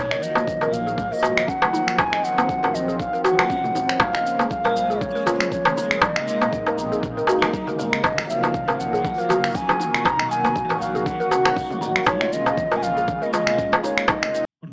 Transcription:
Already playing: D#1 D#3 F3 F#3 A#3 C#5
0.11 D#5, finger snap, muted conga, high conga, shaker
0.23 D#5, shaker
0.35 D#1 A#3, darbuka ka, high conga, shaker
0.47 kick, muted conga, shaker
0.61 A#4, darbuka tek, low conga, shaker
0.73 A#1 F5, shaker
0.87 G#4, shaker
0.98 kick, muted conga, shaker
1.12 A#4 D#5, shaker
1.23 D#1 F#4, darbuka tek, high conga, shaker
1.37 finger snap, muted conga, shaker
1.48 C#4 F#5, kick, shaker
1.62 D#1, darbuka ka, high conga, shaker
1.73 D#4, muted conga, shaker
1.88 finger snap, shaker
1.99 D#1 C4 D#4 G#5, kick, darbuka tek, low conga, shaker
2.13 D#5, finger snap, muted conga, high conga, shaker
2.24 F#5, shaker
2.38 D#1 A#3, darbuka ka, high conga, shaker
2.49 kick, muted conga, shaker
2.63 A#4, darbuka tek, low conga, shaker
2.74 A#1 D#5, shaker
2.88 G#4, shaker
3.00 F5, kick, muted conga, shaker
3.13 A#4, shaker
3.24 D#1 F#4 G#5, darbuka tek, shaker
3.29 F#5
3.39 finger snap, darbuka ka, muted conga, high conga, shaker
3.50 C#4, kick, shaker
3.64 D#1, high conga, shaker
3.75 D#4, muted conga, high conga, low conga, shaker
3.89 finger snap, shaker
4.00 D#1 C#3 G#3 A#3 D#4 F5, kick, darbuka tek, low conga, shaker
4.13 D#5, finger snap, muted conga, high conga, shaker
4.26 shaker
4.39 D#1 A#3, darbuka ka, high conga, shaker
4.50 F5, kick, muted conga, shaker
4.64 A#4, darbuka tek, low conga, shaker
4.76 A#1, shaker
4.90 G#4, shaker
5.01 C#5, kick, muted conga, shaker
5.15 A#4, shaker
5.26 D#1 F4, high conga, darbuka tek, shaker
5.40 finger snap, muted conga, shaker
5.51 C#4 C#5, kick, shaker
5.65 D#1, darbuka ka, high conga, shaker
5.77 D#4, muted conga, shaker
5.91 finger snap, shaker
6.01 D#1 C3 D#4 D5, kick, darbuka tek, low conga, shaker
6.15 D#5, finger snap, muted conga, high conga, shaker
6.28 shaker
6.41 D#1 A#3, darbuka ka, high conga, shaker
6.53 kick, muted conga, shaker
6.66 A#4, darbuka tek, low conga, shaker
6.77 A#1, shaker
6.92 G#4, shaker
7.03 kick, muted conga, shaker
7.17 A#4, shaker
7.27 D#1 F#4, darbuka tek, shaker
7.42 finger snap, darbuka ka, muted conga, high conga, shaker
7.53 D#4, kick, shaker
7.67 D#1 A#4, high conga, shaker
7.79 A#4, muted conga, high conga, low conga, shaker
7.93 finger snap, shaker
8.03 D#1 D#3 F3 F#3 D#4 D#5, kick, darbuka tek, low conga, shaker
8.18 D#5, finger snap, muted conga, high conga, shaker
8.29 F5, shaker
8.43 D#1 A#3, darbuka ka, high conga, shaker
8.54 kick, muted conga, shaker
8.68 A#4, darbuka tek, low conga, shaker
8.79 A#1 F#5, shaker
8.93 G#4, shaker
9.05 kick, muted conga, shaker
9.18 A#4 F5, shaker
9.29 D#1 F#4, darbuka tek, high conga, shaker
9.44 finger snap, muted conga, shaker
9.55 C#4 G#5, kick, shaker
9.69 D#1, darbuka ka, high conga, shaker
9.80 D#4, muted conga, shaker
9.94 finger snap, shaker
10.05 D#1 D#4 F#4 A#5, kick, darbuka tek, low conga, shaker
10.19 D#5, finger snap, muted conga, high conga, shaker
10.31 G#5, shaker
10.44 D#1 A#3, darbuka ka, high conga, shaker
10.55 kick, muted conga, shaker
10.69 A#4, darbuka tek, low conga, shaker
10.81 A#1 F5, shaker
10.95 G#4, shaker
11.06 F#5, kick, muted conga, shaker
11.20 A#4, shaker
11.31 D#1 F#4, darbuka tek, shaker
11.45 finger snap, muted conga, darbuka ka, high conga, shaker
11.56 C#4, kick, shaker
11.71 D#1, high conga, shaker
11.81 D#4, muted conga, high conga, low conga, shaker
11.96 finger snap, shaker
12.07 D#1 C#3 G#3 D#4 F4 C#5, kick, darbuka tek, low conga, shaker
12.21 D#5, finger snap, muted conga, high conga, shaker
12.33 D#5, shaker
12.46 D#1 A#3, darbuka ka, high conga, shaker
12.58 kick, muted conga, shaker
12.71 A#4, darbuka tek, low conga, shaker
12.77 G#5
12.83 A#1 F5, shaker
12.97 G#4, shaker
13.08 kick, muted conga, shaker
13.22 A#4 D#5, shaker
13.33 D#1 F4 D#5, high conga, darbuka tek, shaker
13.47 finger snap, muted conga, shaker
13.58 C#4, kick, shaker
13.72 D#1, darbuka ka, high conga, shaker
13.83 D#4 C#5, muted conga, shaker
13.98 finger snap, shaker
14.08 D#1 C3 D#4 D#5, kick, darbuka tek, low conga, shaker
14.22 D#5, finger snap, muted conga, high conga, shaker
14.35 shaker

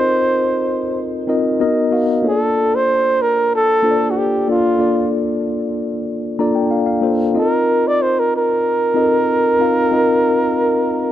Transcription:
Already playing: C4 D#4 F4 A4 A#4 C5 D#5
1.27 C4 D#4 F4 A#4 D#5
1.60 B3 D#4 F#4 A#4 D#5
1.91 B3 D#4 F#4 A#4 F5
2.22 A#3 D4 F4 A4 C#5
2.28 A4 D5
2.75 C5
3.22 A#4
3.55 A4
3.83 A#3 D4 F4 A4 C5
3.91 D5
4.11 F#4
4.18 G4
4.48 A#3 D4 F4 A4 D5
4.78 A#3 D4 F4 A4 D5
6.39 A#3 D4 F4 A4 D5 A#5
6.55 G5
6.71 F5
6.86 F5
7.01 A#3 D4 F4 A4 C5
7.34 C4 D#4 F4 A4 D#5
7.39 A#4
7.88 D5
8.02 C5
8.19 A#4
8.36 A#4
8.94 C4 D#4 F4 A4 D#5
9.02 A#4
9.59 C4 D#4 F4 A#4 F5
9.92 C4 D#4 F4 A#4 D#5

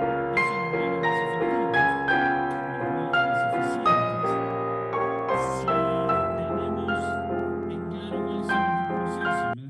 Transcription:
Already playing: C#2 F5 F6
0.01 A#3 C#4 F4
0.37 C6 C7
0.73 A#3 C#4 F4
1.03 A#5 A#6
1.40 A#3 C#4 F4
1.74 C#2 G#5 G#6
2.08 B3 C#4 F4 G5 G6
2.80 B3 C#4 F4
3.13 F5 F6
3.52 B3 C#4 F4
3.85 A#1 D#5 D#6
4.23 A#3 C#4 G4
4.93 A#3 C#4 G4 C#5 C#6
5.28 C2 C5 C6
5.68 A#3 C4 E4 E5 E6
6.09 F1 F2 E5 E6
6.50 G#3 C4 F4
6.88 F5 F6
7.29 G#3 C4 F4
8.11 G#3 C4 F4
8.49 F2 G5 C6 G6
8.89 G#3 C4 F4
9.21 F6 G6
9.26 F5 C6

